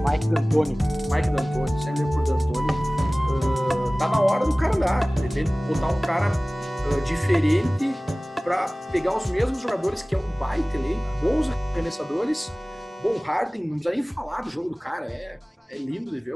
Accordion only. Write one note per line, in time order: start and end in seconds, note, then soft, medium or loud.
5.45 7.76 G3 medium
5.45 7.76 F#4 medium
5.45 7.76 B4 medium
7.78 10.09 A3 medium
7.78 10.09 C4 medium
7.78 10.09 G4 medium
10.12 13.21 G3 medium
10.12 13.21 F#4 medium
10.12 13.21 B4 medium